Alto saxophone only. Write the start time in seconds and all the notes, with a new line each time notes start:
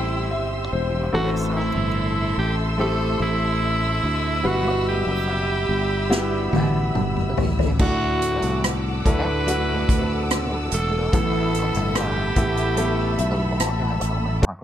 Already playing: E4
1.15 F#4
1.57 E4
2.39 G4
2.80 A4
3.22 E4
4.47 F#4
4.89 G4
7.81 F#4
9.07 B4
10.74 A4
11.15 A4
11.97 G4